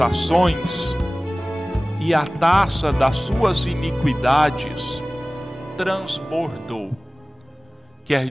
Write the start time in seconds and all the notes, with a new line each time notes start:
Already playing: E2 D3 E3 G#3 B3 C#4 D4 F#4 G#4 C#5
0.26 G#3 B3 D4, snare, closed hi-hat
0.31 B4
0.48 kick, closed hi-hat
0.62 D4 G#4 C#5, muted fingered electric bass stroke, snare, closed hi-hat
0.84 B1, closed hi-hat
0.98 F#2 E3 F#3 C#4 E4 A4 G#5, kick, closed hi-hat
1.21 closed hi-hat
1.25 A4
1.37 A3 C#4 E4, closed hi-hat
1.59 closed hi-hat
1.75 G#2, kick, closed hi-hat
1.97 closed hi-hat
2.12 A3 E4 G#4, snare
2.35 high tom
2.52 A1 A3 E4 G#4, mid tom
2.75 floor tom
2.87 B2 B3 D4 A5
2.91 B1 A2 D3 F#3 D4 F#4 A4 B4 C#5 D5, kick, snare
2.95 C#5
3.27 B2 B3 D4
3.31 B1 A2 F#3 D4 F#4 A4 B4 A5, kick, crash
3.35 A4 C#5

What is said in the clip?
ações e a taça das suas iniquidades transbordou. Quer